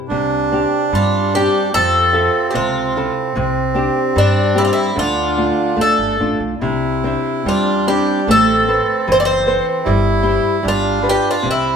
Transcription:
0.08 C2 C3 D4
0.52 C4 D4 G4
0.93 G2 G3 F4
1.34 C4 D4 G4
1.73 F2 F3 C4 A4
2.13 F4 A4 E5
2.51 C3 G4
2.55 C#2 F4
2.97 E4 F4 A4
3.36 C2 C3 C4
3.74 C4 D4 G4
4.16 G2 G3 D4
4.55 C4 D4 E4 G4
4.65 F4
4.73 E4
4.96 D2 D3 D4 F4
5.37 A3 D4 F4
5.77 D2 A3
5.81 A4
5.99 G1
6.20 A1 A3 D4 F4
6.40 B1
6.60 C2 C3 E4
7.04 C4 D4 E5
7.45 E2 G3 D4 F4
7.87 C4 D4 E4 G4
8.27 A1 A3 C4 A4
8.68 A4 B4 C5
9.08 F#1 E3
9.12 C5
9.20 D5
9.25 C5
9.47 A4 B4 C5
9.85 G1 G3 E4
10.23 E4 G4 C5
10.63 G1 G3 D4
10.68 F4
11.02 F4 G4 B4
11.09 G4
11.31 F4
11.43 C2 C3 C4
11.51 E4

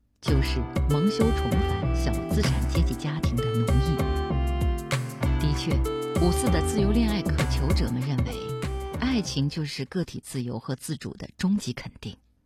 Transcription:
0.26 C2 C3 B3 D4, kick, cross-stick, shaker
0.31 E4
0.45 shaker
0.76 C2, kick, cross-stick, shaker
0.90 A4, shaker
1.07 shaker
1.20 D2 G4, kick, cross-stick, open hi-hat, shaker
1.38 shaker
1.51 E2 E3 B3 D4 F#4 G4, kick, cross-stick, shaker
1.60 G4
1.69 shaker
1.83 B1 E4
2.00 shaker
2.13 shaker
2.31 D2, shaker
2.42 C2 C3 B3 D4, cross-stick, clap, mid tom, open hi-hat, shaker
2.47 E4
2.62 shaker
2.75 kick, cross-stick, shaker
2.92 shaker
3.23 B1, kick, cross-stick, shaker
3.37 A4, shaker
3.54 shaker
3.67 C2 G4, kick, cross-stick, open hi-hat, shaker
3.85 shaker
3.97 D2 D3 A3 C4 G4, kick, cross-stick, shaker
4.02 F4
4.16 shaker
4.30 C2 F4
4.47 shaker
4.61 kick, shaker
4.78 shaker
4.92 cross-stick, clap, mid tom, open hi-hat, shaker
5.09 shaker
5.20 C2 C3 B3 D4, kick, cross-stick, shaker
5.26 E4
5.40 shaker
5.71 C2, kick, cross-stick, shaker
5.85 A4, shaker
6.02 shaker
6.15 D2 G4, kick, cross-stick, open hi-hat, shaker
6.33 shaker
6.46 E2 E3 B3 D4 G4, kick, cross-stick, shaker
6.63 shaker
6.78 B1 E4
6.94 shaker
7.08 shaker
7.26 D2, shaker
7.37 C2 C3 B3 D4, cross-stick, clap, mid tom, open hi-hat, shaker
7.42 E4
7.57 shaker
7.70 kick, cross-stick, shaker
7.88 shaker
8.01 shaker
8.18 B1, kick, cross-stick, shaker
8.26 B4
8.32 A4, shaker
8.49 mid tom, shaker
8.62 C2 G4, kick, cross-stick, clap, open hi-hat, shaker
8.80 shaker
8.92 D2 D3 A3 C4 D4, kick, cross-stick, shaker
8.97 E4
9.03 F4
9.11 shaker
9.25 C2 C4, mid tom, shaker
9.42 shaker
9.55 kick, cross-stick, shaker
9.73 shaker
9.86 kick, cross-stick, clap, mid tom, open hi-hat, shaker
10.04 shaker

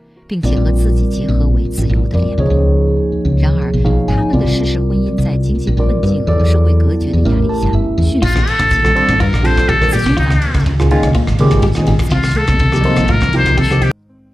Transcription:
0.43 A#1 G3 C4 F4 A#4 D5
0.56 A#1
1.17 muted fretless electric bass stroke
1.28 A#1
1.65 muted fretless electric bass stroke
1.78 A1
1.90 A1
2.14 F2 G3 C4 F4 A#4 D5
2.27 muted fretless electric bass stroke
2.38 C#2 F3 A#3 D#4 G#4 C#5
2.50 C#2
3.12 muted fretless electric bass stroke
3.25 C#2
3.62 muted fretless electric bass stroke
3.73 B1
3.84 B1 F3 A#3 D#4 G#4 C#5 F5
4.08 G#1 G#5
4.22 muted fretless electric bass stroke
4.33 C2 G3 C4 F4 A#4 D5
4.47 C2
5.06 muted fretless electric bass stroke
5.18 C2
5.55 muted fretless electric bass stroke
5.67 A#1
5.77 A#1 G3 C4 F4 A#4 D5
6.03 G2
6.16 muted fretless electric bass stroke
6.27 E2 F#3 B3 E4 A4 D5
6.39 E2
7.01 muted fretless electric bass stroke
7.13 E2
7.24 A1 A3 C#4 E4 G4 A#4
7.49 A5, muted fretless electric bass stroke
7.62 G1
7.73 G1 E5
7.98 E2
8.12 muted fretless electric bass stroke
8.22 A#1 F4, kick, crash
8.36 cross-stick
8.47 A4, ride
8.59 A#1, kick, cross-stick, ride
8.71 A#1, kick, ride
8.83 D3 G3 C4 F4 A4, cross-stick
8.95 D3 G3 C4 F4 A4, ride
9.09 A1, kick, cross-stick, ride
9.19 G2 F4 A4 A#4, kick, ride
9.33 A#1, cross-stick
9.43 D3 G3 C4 F4 A4 C5, ride
9.57 kick, cross-stick, ride
9.69 A#1 G4 A4, kick, ride
9.81 D3 G3 C4 F4 A#4, cross-stick
9.93 A#2 G4, ride
10.06 C2 F4 A4, kick, cross-stick, ride
10.17 C#2 D#4 F4, kick, ride
10.31 cross-stick
10.42 ride
10.54 C#2, kick, cross-stick, ride
10.66 C#2, kick, ride
10.80 A#2 D#3 G#3 C#4 F4, cross-stick
10.91 A#2 D#3 G#3 C#4 F4, ride
11.03 C#2, kick, cross-stick, ride
11.15 A#2 C#4 F4, kick, ride
11.27 G#1, cross-stick
11.39 A#2 C#3 D#3 G#3 C#4 G4, ride
11.51 G#1, kick, cross-stick, ride
11.62 G4, kick, ride
11.75 A#2 D#3 G#3 C#4 G#4, muted fretless electric bass stroke, cross-stick
11.87 G#1 G4, ride
11.99 C#4 F4, muted fretless electric bass stroke, kick, cross-stick, ride
12.10 C2 F4, kick, ride
12.24 cross-stick
12.35 A4, ride
12.47 C2, kick, cross-stick, ride
12.59 C2, kick, ride
12.72 C3 F3 A#3 D#4 G4, cross-stick
12.84 C3 F3 A#3 D#4 F4, ride
12.96 A#1, kick, cross-stick, ride
13.08 A2 D#4 F4 A4 A#4, kick, ride
13.21 C2, cross-stick
13.33 C3 F3 A#3 D#4 G4, ride
13.37 C5
13.46 kick, cross-stick, ride
13.57 C2 G4 A4, kick, ride
13.71 C3 F3 A#3 D#4 G4, cross-stick
13.81 C3 G4, ride

